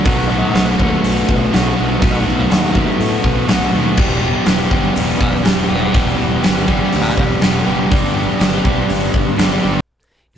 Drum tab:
CC |--------|--------|x-------|--------|
HH |o-o-o-o-|o-o-o-o-|--o-o-o-|o-o-o-o-|
SD |--o---o-|--o---o-|--o---o-|--o---o-|
BD |o--o-o--|o--o-o--|o--o-o--|o--o-o--|

CC |--------|
HH |o-o-o-o-|
SD |--o---o-|
BD |o--o-o--|